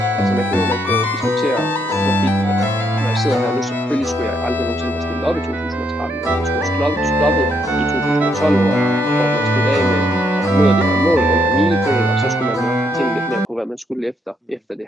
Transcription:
Already playing: A2 E4 F#4 C5
0.00 F#5
0.18 G2
0.36 G5
0.53 F#2 F#4 A5
0.71 B5
0.87 A2 D6
1.06 C6
1.21 B2 D#4 B4 B5
1.57 D#3 A5
1.76 B5
1.89 G2 B3 E4 B4 A5
1.93 G2
2.27 G5
2.46 F#5
2.58 A2 C4 F4 A4
2.62 A2 E5
2.81 F5
2.98 A5
3.16 G5
3.29 B2 B3 D#4 F#4 A4 F#5
3.34 B2
3.70 E5
3.89 D#5
4.02 E2 B3 E4 G4 E5
4.07 E2 G4
4.80 G4
4.98 G4
5.35 A4
5.53 B4
5.72 C5
6.10 D5
6.23 E2 E4 G4 E5
6.43 B4 G5
6.61 F#2 D5 B5
6.96 D2 C5 A5
7.32 E2
7.49 B4 G5
7.63 D2 A3 F#4
7.67 D2 A4 F#5
8.02 D3
8.20 G4 E5
8.33 G2 B3 D4 G4
8.37 G2 D4 B4
8.71 B2
9.06 D3
9.42 A2
9.72 B3 D#4 A4
9.76 F#2
10.11 F#3
10.42 G2 B3 E4 G4
10.46 G2 G4 E5
10.81 F#2 D5 B5
11.16 E2 C5 A5
11.51 G2
11.69 B4 G5
11.82 C4 E4 F#4 A4
11.87 A2 F#5
12.22 C3
12.40 G4 E5
12.54 B3 E4 B4 G5
12.58 B2
12.94 E3
13.31 G3

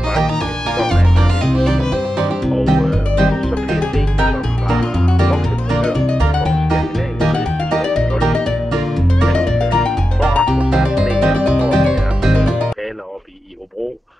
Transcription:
Already playing: A#1 A#2 G4 C5
0.03 D#4 D#5
0.14 D#3 A#3 D#4 G4 D#5 G5 A#5
0.29 D#4 A#5
0.40 A#1 A#2 D4 G#5
0.65 D3 A#3 D4 F4 A#4 D5 A#5
0.79 D4 F4 G5
0.91 F1 F2 F4 F5
1.04 A#4
1.16 D3 A#3 D4 F4 D5 A#5
1.29 D4 F4 F5
1.41 C2 C3 C4 D#5
1.55 G4 C5
1.66 D#3 G3 D4 D#4 G4 D5 C6
1.80 C4 B4
1.92 G2 G4 C5
2.05 G4
2.16 D#3 G3 C4 D4 D#4 G4 D5 C6
2.30 D4 G4
2.42 C2 C3
2.66 D#3 G3 C4 G4 D#5 G5
2.92 G1 G2 D#5
3.06 D5
3.17 D#3 G3 C4 G4 C5 D#5 G5
3.31 C4 G4 A#4
3.43 C2 C3 C5
3.57 G#4
3.68 D#3 G3 C4 F4 G4 D#5 G5
3.81 C4 G4 G#4
3.93 G1 D3 G4
4.07 G#4
4.18 C3 C4 G4 A#4 D#5 G5
4.32 G4
4.43 A#1 A#2 G#4
4.58 G4
4.68 D3 A#3 D4 F4 F#4 D5 A#5
4.81 D4 F4
4.94 F2 F4
5.08 F#4
5.19 D3 A#3 D4 F4 G4 D5 A#5
5.33 G#4
5.44 A#1 A#2 A#4
5.58 C5
5.69 D3 A#3 D4 F4 D5 A#5
5.83 D4 F4 D#5
5.94 C2 C3 D5
6.09 D#5
6.20 D2 D3 A#3 F4 D5 F5 A#5
6.34 F#5
6.45 D#2 D#3 G5
6.70 D#3 A#3 D#4 G4 D#5 A#5
6.83 D#4 G4
6.95 A#1 A#2
7.20 D#3 A#3 D#4 G4 D#5 G#5 A#5
7.33 D#4 G4 F#5
7.46 D#2 D#3 G5
7.60 F5
7.71 D#3 A#3 D#4 G4 D#5 A#5
7.84 D#4 G4 D5
7.96 A#1 A#2 D#5
8.10 G4
8.20 D#3 A#3 D#4 G4 A#4 D#5 A#5
8.34 D#4 G4 D#5
8.46 A#1 A#2 D5
8.71 D3 A#3 D4 F4 D5 A#5
8.96 F1 F2
9.10 C5
9.21 D3 A#3 D4 F4 D5 A#5
9.35 D4 F4 D#5
9.47 A#1 A#2 D5
9.61 F5
9.71 D3 A#3 D4 F4 D5 A#5
9.84 D4 F4 G5
9.97 F1 G#2 G#5
10.11 C5
10.22 A#2 A#3 F4 D5 F5 A#5
10.36 A#5
10.47 C2 C3 G4 G5
10.61 G4
10.71 D#3 G3 C4 G4 C5 D#5 F5 G5
10.85 C4 G4 D5
10.97 G1 G2 C5 D#5
11.10 G4 D5
11.21 D#3 G3 C4 G4 C5 D#5 G5
11.35 C4 G4 D5
11.46 C2 C3 C4 D#5
11.59 G4 C5
11.71 F1 D#3 G3 C4 G4 D5 D#5 G5
11.84 C4 G4 C5 C#5
11.96 G1 G2 G4 C5
12.11 G4
12.22 G#1 D#3 G3 C4 G4 C5 D#5 G5
12.35 C4 D#5
12.46 A#2 F4 D5
12.61 A#4 D#5

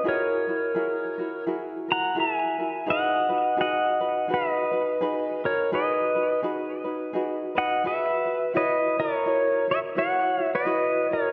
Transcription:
0.04 E4 F#4 G#4 A#4
0.08 A#4 C#5
0.47 E4 F#4 A#4
0.75 E4 F#4 G#4 A#4
1.18 E4 F#4 A#4
1.46 E4 F#4 G#4 A#4
1.88 E4 F#4 A#4 A#5
1.92 F#5
2.15 E4 F#4 G#4 A#4
2.19 E5 G#5
2.58 E4 F#4 A#4
2.86 D#4 F#4 G#4 B4 F#5
2.92 D#5
3.29 D#4 F#4 B4
3.57 D#4 F#4 G#4 B4 F#5
3.61 D#5
4.00 D#4 F#4 B4
4.28 D#4 F#4 G#4 B4
4.34 B4 D#5
4.71 D#4 F#4 B4
5.01 D#4 F#4 G#4 B4
5.44 D#4 F#4 A#4 C#5
5.72 D#4 F#4 G#4 B4 D#5
6.15 D#4 F#4 B4
6.43 D#4 F#4 G#4 B4
6.84 D#4 F#4 B4
7.13 D#4 F#4 G#4 B4
7.55 D#4 F#4 B4 D#5 F#5
7.84 F#4 G#4 B4 E5
8.26 F#4 B4
8.54 E4 F#4 B4 C#5 D#5
8.97 E4 F#4 A#4 C#5
9.26 E4 F#4 C#5
9.68 E4 F#4 C#5 E5
9.72 C#5
9.95 E4 F#4 B4 C#5 F#5
10.37 E4 F#4 C#5
10.44 E5
10.55 B4 D#5
10.65 E4 F#4 B4 C#5
11.09 E4 F#4 C#5
11.13 A#4 C#5

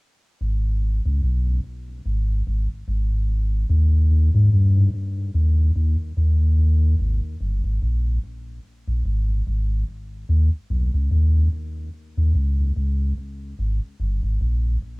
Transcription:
0.41 G#1
1.06 C#2
1.23 B1
2.06 G#1
2.47 G#1
2.88 G#1
3.70 D#2
4.34 G#2
4.53 G2
5.34 D#2
5.76 D#2
6.17 D#2
6.99 G#1
7.41 G1
7.64 G#1
7.82 A#1
8.88 A#1
9.05 G#1
9.47 G#1
10.29 D#2
10.70 B1
10.94 C#2
11.11 D#2
12.18 D#2
12.35 C#2
12.77 C#2
13.59 G#1
14.00 G1
14.23 G#1
14.41 A#1

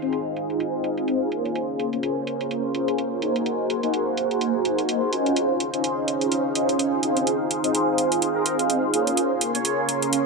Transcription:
Already playing: D#4 G#4 F5
0.01 C4 D#4 F4 G#4 C5, closed hi-hat
0.13 closed hi-hat
0.36 closed hi-hat
0.50 closed hi-hat
0.60 closed hi-hat
0.84 closed hi-hat
0.97 closed hi-hat
1.08 closed hi-hat
1.30 A#3 C#4 G#4 C5, closed hi-hat
1.45 closed hi-hat
1.55 C#4 A#4 C5 G#5, closed hi-hat
1.79 closed hi-hat
1.92 A#3 C#4 F4 G#4 C5, closed hi-hat
2.03 closed hi-hat
2.27 closed hi-hat
2.41 closed hi-hat
2.51 closed hi-hat
2.74 A#3 C#4 F4 G#4 C5, closed hi-hat
2.88 closed hi-hat
2.98 closed hi-hat
3.21 A#3 D#4 F#4 G#4 C5, closed hi-hat
3.36 closed hi-hat
3.46 closed hi-hat
3.70 closed hi-hat
3.82 A#3 D#4 F#4 G#4 C5, closed hi-hat
3.94 closed hi-hat
4.17 closed hi-hat
4.31 closed hi-hat
4.41 closed hi-hat
4.65 closed hi-hat
4.78 closed hi-hat
4.89 closed hi-hat
5.12 C#4 D#4 F4 G#4 C5, closed hi-hat
5.26 closed hi-hat
5.36 C#4 D#4 F5, closed hi-hat
5.60 closed hi-hat
5.72 C#4 D#4 F4 G#4 C5, closed hi-hat
5.84 closed hi-hat
6.08 closed hi-hat
6.21 closed hi-hat
6.32 closed hi-hat
6.55 C#4 D#4 F4 G#4 C5, closed hi-hat
6.69 closed hi-hat
6.79 closed hi-hat
7.02 C4 D#4 F4 G#4 C5, closed hi-hat
7.17 closed hi-hat
7.26 G#4, closed hi-hat
7.51 closed hi-hat
7.63 C4 D#4 F4 G#4 C5, closed hi-hat
7.75 closed hi-hat
7.98 closed hi-hat
8.12 closed hi-hat
8.22 closed hi-hat
8.36 A#4
8.46 closed hi-hat
8.59 closed hi-hat
8.70 closed hi-hat
8.93 A#3 C#4 F4 G#4 C5, closed hi-hat
9.07 closed hi-hat
9.17 C#4 A#4 G#5 C6, closed hi-hat
9.41 closed hi-hat
9.54 A#3 C#4 F4 G#4 C#5, closed hi-hat
9.65 closed hi-hat
9.89 closed hi-hat
10.02 closed hi-hat
10.13 closed hi-hat

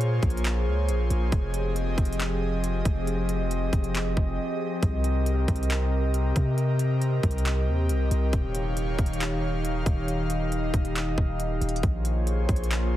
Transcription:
Already playing: A#2 A#3 F4 G#4 C5 C#5
0.01 closed hi-hat
0.23 A#1, kick, closed hi-hat
0.30 closed hi-hat
0.37 closed hi-hat
0.45 clap, closed hi-hat
0.67 C#2
0.88 A#1, closed hi-hat
1.10 A#1, closed hi-hat
1.32 F1 F3 C4 G4 D#5, kick, closed hi-hat
1.54 closed hi-hat
1.76 closed hi-hat
1.98 F1, kick, closed hi-hat
2.05 closed hi-hat
2.13 closed hi-hat
2.20 clap, closed hi-hat
2.64 closed hi-hat
2.85 F1, kick, closed hi-hat
3.07 closed hi-hat
3.29 closed hi-hat
3.51 closed hi-hat
3.73 F1, kick, closed hi-hat
3.84 closed hi-hat
3.95 clap, closed hi-hat
4.17 F1, kick
4.83 C2 C3 A#4, kick, closed hi-hat
5.04 closed hi-hat
5.26 closed hi-hat
5.48 C2, kick, closed hi-hat
5.56 closed hi-hat
5.63 closed hi-hat
5.70 clap, closed hi-hat
6.14 closed hi-hat
6.36 C3, kick, closed hi-hat
6.58 closed hi-hat
6.79 closed hi-hat
7.02 closed hi-hat
7.23 C2, kick, closed hi-hat
7.31 closed hi-hat
7.38 closed hi-hat
7.45 clap, closed hi-hat
7.67 D#2
7.89 C2, closed hi-hat
8.11 C2, closed hi-hat
8.33 D#1 D#3 D#4 C#5 F5, kick, closed hi-hat
8.55 closed hi-hat
8.77 closed hi-hat
8.99 D#1, kick, closed hi-hat
9.06 closed hi-hat
9.13 closed hi-hat
9.21 clap, closed hi-hat
9.65 closed hi-hat
9.86 D#1, kick, closed hi-hat
10.08 D#5, closed hi-hat
10.30 closed hi-hat
10.52 closed hi-hat
10.74 D#1, kick, closed hi-hat
10.85 closed hi-hat
10.96 clap, closed hi-hat
11.18 D#1, kick
11.40 closed hi-hat
11.61 D#1, closed hi-hat
11.69 closed hi-hat
11.76 closed hi-hat
11.83 A#1 A#3 F4 G#4 C5 C#5, kick, closed hi-hat
12.05 closed hi-hat
12.27 closed hi-hat
12.49 A#1, kick, closed hi-hat
12.56 closed hi-hat
12.64 closed hi-hat
12.71 clap, closed hi-hat

